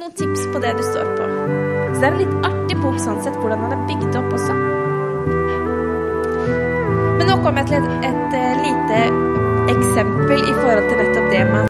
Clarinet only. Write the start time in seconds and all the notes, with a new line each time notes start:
0.18 G4
0.62 A4
1.48 B4
1.88 G4
2.72 E4
3.15 D4
4.01 G4
5.26 G4
5.66 A4
6.47 B4
6.88 G4
7.69 E4
8.12 D4
8.97 G4
10.18 A4
10.58 B4
11.37 C5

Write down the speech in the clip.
noen tips på det du står på? Så det er en litt artig bok sånn sett, hvordan den er bygd opp også. Men nå kommer jeg til et, et, et eh, lite eksempel i forhold til nettopp det med